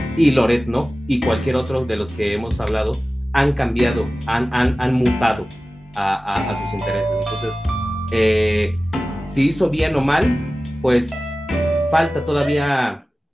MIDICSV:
0, 0, Header, 1, 5, 480
1, 0, Start_track
1, 0, Tempo, 857265
1, 2843, Time_signature, 12, 3, 24, 8
1, 7107, End_track
2, 0, Start_track
2, 0, Title_t, "Clean electric guitar"
2, 0, Program_c, 0, 27
2, 3573, Note_on_c, 0, 77, 69
2, 3582, Note_on_c, 0, 81, 82
2, 3805, Note_off_c, 0, 81, 0
2, 3808, Note_off_c, 0, 77, 0
2, 3814, Note_on_c, 0, 74, 61
2, 3818, Note_on_c, 0, 83, 70
2, 4031, Note_off_c, 0, 74, 0
2, 4043, Note_off_c, 0, 83, 0
2, 4067, Note_on_c, 0, 86, 67
2, 4068, Note_on_c, 0, 77, 73
2, 4279, Note_off_c, 0, 77, 0
2, 4287, Note_off_c, 0, 86, 0
2, 4305, Note_on_c, 0, 86, 87
2, 5231, Note_off_c, 0, 86, 0
2, 6226, Note_on_c, 0, 76, 82
2, 6446, Note_off_c, 0, 76, 0
2, 6457, Note_on_c, 0, 74, 78
2, 6682, Note_off_c, 0, 74, 0
2, 6691, Note_on_c, 0, 71, 72
2, 6919, Note_off_c, 0, 71, 0
2, 6944, Note_on_c, 0, 76, 78
2, 7107, Note_off_c, 0, 76, 0
2, 7107, End_track
3, 0, Start_track
3, 0, Title_t, "Clean electric guitar"
3, 0, Program_c, 1, 27
3, 0, Note_on_c, 1, 50, 77
3, 0, Note_on_c, 1, 54, 75
3, 0, Note_on_c, 1, 60, 81
3, 0, Note_on_c, 1, 64, 85
3, 104, Note_off_c, 1, 50, 0
3, 107, Note_off_c, 1, 54, 0
3, 109, Note_off_c, 1, 60, 0
3, 109, Note_off_c, 1, 64, 0
3, 684, Note_on_c, 1, 64, 71
3, 685, Note_on_c, 1, 60, 67
3, 691, Note_on_c, 1, 54, 58
3, 693, Note_on_c, 1, 50, 61
3, 828, Note_off_c, 1, 60, 0
3, 828, Note_off_c, 1, 64, 0
3, 831, Note_off_c, 1, 54, 0
3, 832, Note_off_c, 1, 50, 0
3, 2124, Note_on_c, 1, 64, 69
3, 2125, Note_on_c, 1, 60, 60
3, 2128, Note_on_c, 1, 54, 56
3, 2131, Note_on_c, 1, 50, 51
3, 2267, Note_off_c, 1, 64, 0
3, 2268, Note_off_c, 1, 60, 0
3, 2269, Note_off_c, 1, 54, 0
3, 2271, Note_off_c, 1, 50, 0
3, 2833, Note_on_c, 1, 55, 77
3, 2834, Note_on_c, 1, 59, 72
3, 2838, Note_on_c, 1, 65, 79
3, 2841, Note_on_c, 1, 69, 78
3, 2982, Note_off_c, 1, 55, 0
3, 2983, Note_off_c, 1, 59, 0
3, 2985, Note_off_c, 1, 65, 0
3, 2986, Note_off_c, 1, 69, 0
3, 3559, Note_on_c, 1, 69, 67
3, 3562, Note_on_c, 1, 65, 62
3, 3567, Note_on_c, 1, 55, 54
3, 3570, Note_on_c, 1, 59, 55
3, 3705, Note_off_c, 1, 69, 0
3, 3706, Note_off_c, 1, 65, 0
3, 3709, Note_off_c, 1, 55, 0
3, 3710, Note_off_c, 1, 59, 0
3, 5002, Note_on_c, 1, 69, 66
3, 5005, Note_on_c, 1, 65, 58
3, 5009, Note_on_c, 1, 59, 51
3, 5013, Note_on_c, 1, 55, 49
3, 5146, Note_off_c, 1, 69, 0
3, 5147, Note_off_c, 1, 65, 0
3, 5149, Note_off_c, 1, 59, 0
3, 5151, Note_off_c, 1, 55, 0
3, 5721, Note_on_c, 1, 54, 76
3, 5723, Note_on_c, 1, 50, 70
3, 5725, Note_on_c, 1, 60, 82
3, 5728, Note_on_c, 1, 64, 81
3, 5865, Note_off_c, 1, 54, 0
3, 5866, Note_off_c, 1, 50, 0
3, 5867, Note_off_c, 1, 60, 0
3, 5868, Note_off_c, 1, 64, 0
3, 6433, Note_on_c, 1, 64, 68
3, 6441, Note_on_c, 1, 54, 57
3, 6442, Note_on_c, 1, 50, 50
3, 6442, Note_on_c, 1, 60, 59
3, 6581, Note_off_c, 1, 64, 0
3, 6585, Note_off_c, 1, 50, 0
3, 6585, Note_off_c, 1, 54, 0
3, 6585, Note_off_c, 1, 60, 0
3, 7107, End_track
4, 0, Start_track
4, 0, Title_t, "Upright bass"
4, 0, Program_c, 2, 32
4, 0, Note_on_c, 2, 38, 75
4, 662, Note_off_c, 2, 38, 0
4, 686, Note_on_c, 2, 40, 86
4, 1383, Note_off_c, 2, 40, 0
4, 1404, Note_on_c, 2, 36, 79
4, 2102, Note_off_c, 2, 36, 0
4, 2124, Note_on_c, 2, 38, 87
4, 2822, Note_off_c, 2, 38, 0
4, 2842, Note_on_c, 2, 31, 73
4, 3540, Note_off_c, 2, 31, 0
4, 3559, Note_on_c, 2, 33, 90
4, 4259, Note_off_c, 2, 33, 0
4, 4281, Note_on_c, 2, 29, 83
4, 4980, Note_off_c, 2, 29, 0
4, 5000, Note_on_c, 2, 31, 86
4, 5699, Note_off_c, 2, 31, 0
4, 5723, Note_on_c, 2, 38, 75
4, 6420, Note_off_c, 2, 38, 0
4, 6439, Note_on_c, 2, 40, 88
4, 7107, Note_off_c, 2, 40, 0
4, 7107, End_track
5, 0, Start_track
5, 0, Title_t, "Drums"
5, 210, Note_on_c, 9, 42, 53
5, 266, Note_off_c, 9, 42, 0
5, 446, Note_on_c, 9, 42, 53
5, 502, Note_off_c, 9, 42, 0
5, 683, Note_on_c, 9, 42, 73
5, 690, Note_on_c, 9, 38, 96
5, 739, Note_off_c, 9, 42, 0
5, 746, Note_off_c, 9, 38, 0
5, 928, Note_on_c, 9, 42, 52
5, 984, Note_off_c, 9, 42, 0
5, 1168, Note_on_c, 9, 42, 54
5, 1175, Note_on_c, 9, 38, 28
5, 1224, Note_off_c, 9, 42, 0
5, 1231, Note_off_c, 9, 38, 0
5, 1404, Note_on_c, 9, 42, 81
5, 1405, Note_on_c, 9, 36, 80
5, 1460, Note_off_c, 9, 42, 0
5, 1461, Note_off_c, 9, 36, 0
5, 1643, Note_on_c, 9, 42, 60
5, 1699, Note_off_c, 9, 42, 0
5, 1881, Note_on_c, 9, 42, 56
5, 1937, Note_off_c, 9, 42, 0
5, 2120, Note_on_c, 9, 42, 79
5, 2127, Note_on_c, 9, 38, 104
5, 2176, Note_off_c, 9, 42, 0
5, 2183, Note_off_c, 9, 38, 0
5, 2358, Note_on_c, 9, 42, 62
5, 2414, Note_off_c, 9, 42, 0
5, 2600, Note_on_c, 9, 42, 61
5, 2603, Note_on_c, 9, 36, 71
5, 2656, Note_off_c, 9, 42, 0
5, 2659, Note_off_c, 9, 36, 0
5, 2842, Note_on_c, 9, 42, 79
5, 2843, Note_on_c, 9, 36, 91
5, 2898, Note_off_c, 9, 42, 0
5, 2899, Note_off_c, 9, 36, 0
5, 3083, Note_on_c, 9, 42, 56
5, 3139, Note_off_c, 9, 42, 0
5, 3325, Note_on_c, 9, 42, 57
5, 3381, Note_off_c, 9, 42, 0
5, 3563, Note_on_c, 9, 42, 76
5, 3570, Note_on_c, 9, 38, 106
5, 3619, Note_off_c, 9, 42, 0
5, 3626, Note_off_c, 9, 38, 0
5, 3802, Note_on_c, 9, 42, 51
5, 3858, Note_off_c, 9, 42, 0
5, 4042, Note_on_c, 9, 42, 52
5, 4098, Note_off_c, 9, 42, 0
5, 4281, Note_on_c, 9, 42, 75
5, 4283, Note_on_c, 9, 36, 74
5, 4337, Note_off_c, 9, 42, 0
5, 4339, Note_off_c, 9, 36, 0
5, 4524, Note_on_c, 9, 42, 51
5, 4580, Note_off_c, 9, 42, 0
5, 4764, Note_on_c, 9, 42, 54
5, 4820, Note_off_c, 9, 42, 0
5, 5002, Note_on_c, 9, 42, 77
5, 5009, Note_on_c, 9, 38, 100
5, 5058, Note_off_c, 9, 42, 0
5, 5065, Note_off_c, 9, 38, 0
5, 5244, Note_on_c, 9, 42, 57
5, 5300, Note_off_c, 9, 42, 0
5, 5483, Note_on_c, 9, 36, 74
5, 5486, Note_on_c, 9, 42, 59
5, 5539, Note_off_c, 9, 36, 0
5, 5542, Note_off_c, 9, 42, 0
5, 5721, Note_on_c, 9, 42, 73
5, 5724, Note_on_c, 9, 36, 101
5, 5777, Note_off_c, 9, 42, 0
5, 5780, Note_off_c, 9, 36, 0
5, 5964, Note_on_c, 9, 42, 61
5, 6020, Note_off_c, 9, 42, 0
5, 6205, Note_on_c, 9, 42, 56
5, 6261, Note_off_c, 9, 42, 0
5, 6445, Note_on_c, 9, 42, 75
5, 6452, Note_on_c, 9, 38, 104
5, 6501, Note_off_c, 9, 42, 0
5, 6508, Note_off_c, 9, 38, 0
5, 6682, Note_on_c, 9, 42, 54
5, 6738, Note_off_c, 9, 42, 0
5, 6926, Note_on_c, 9, 42, 57
5, 6982, Note_off_c, 9, 42, 0
5, 7107, End_track
0, 0, End_of_file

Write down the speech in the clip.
y Loret no, y cualquier otro de los que hemos hablado han cambiado, han, han, mutado a, sus intereses. Entonces, eh, si hizo bien o mal, pues falta todavía